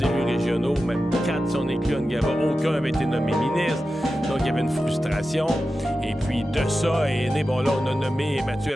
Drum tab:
HH |x-x-x-x-x-x-|x-x-x-------|x-x-x-x-x-x-|x-x-x-x-x-x-|
SD |------o-----|------o-o-oo|------o-----|------o-----|
BD |o---o-----o-|o---o-------|o---o-----o-|o-----------|